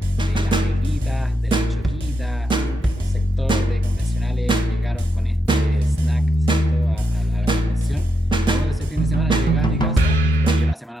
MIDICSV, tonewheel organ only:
0, 0, Header, 1, 2, 480
1, 0, Start_track
1, 0, Key_signature, -6, "minor"
1, 0, Tempo, 496689
1, 29, Time_signature, 4, 2, 24, 8
1, 10380, End_track
2, 0, Start_track
2, 0, Title_t, "Tonewheel organ"
2, 0, Program_c, 0, 16
2, 14, Note_on_c, 0, 30, 79
2, 941, Note_off_c, 0, 30, 0
2, 975, Note_on_c, 0, 34, 81
2, 1746, Note_off_c, 0, 34, 0
2, 1781, Note_on_c, 0, 34, 38
2, 1861, Note_off_c, 0, 34, 0
2, 1944, Note_on_c, 0, 35, 78
2, 2710, Note_off_c, 0, 35, 0
2, 2744, Note_on_c, 0, 35, 40
2, 2823, Note_off_c, 0, 35, 0
2, 2900, Note_on_c, 0, 30, 81
2, 3823, Note_off_c, 0, 30, 0
2, 3859, Note_on_c, 0, 34, 80
2, 4782, Note_off_c, 0, 34, 0
2, 4816, Note_on_c, 0, 29, 82
2, 5266, Note_off_c, 0, 29, 0
2, 5295, Note_on_c, 0, 38, 76
2, 5746, Note_off_c, 0, 38, 0
2, 5775, Note_on_c, 0, 39, 81
2, 6701, Note_off_c, 0, 39, 0
2, 6738, Note_on_c, 0, 34, 85
2, 7663, Note_off_c, 0, 34, 0
2, 7697, Note_on_c, 0, 29, 83
2, 8468, Note_off_c, 0, 29, 0
2, 8509, Note_on_c, 0, 29, 42
2, 8587, Note_off_c, 0, 29, 0
2, 8656, Note_on_c, 0, 34, 83
2, 9428, Note_off_c, 0, 34, 0
2, 9464, Note_on_c, 0, 34, 37
2, 9543, Note_off_c, 0, 34, 0
2, 9631, Note_on_c, 0, 39, 84
2, 10380, Note_off_c, 0, 39, 0
2, 10380, End_track
0, 0, End_of_file